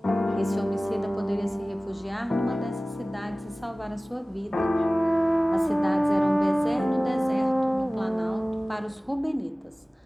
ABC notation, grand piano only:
X:1
M:4/4
L:1/8
Q:"Swing" 1/4=53
K:F
V:1 name="Grand piano"
[G,,G,A,B,F]4 [C,G,B,DE]4 | [F,,F,A,EG]4 [G,CFA]4 |]